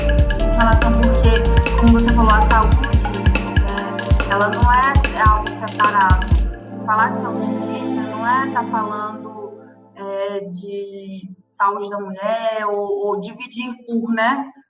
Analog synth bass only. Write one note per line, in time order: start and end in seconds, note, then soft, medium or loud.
0.00 0.20 A1 loud
0.19 0.36 E1 medium
0.40 0.79 E1 medium
0.82 1.43 A1 medium
1.45 1.89 A1 loud
1.88 2.05 E1 medium
2.09 2.59 A1 medium
2.63 2.70 A1 loud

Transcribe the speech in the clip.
de em relação, porque, como você falou, a saúde, né, ela não é algo separado. Falar de saúde indígena não é estar tá falando é, de saúde da mulher ou, ou, dividir por, né,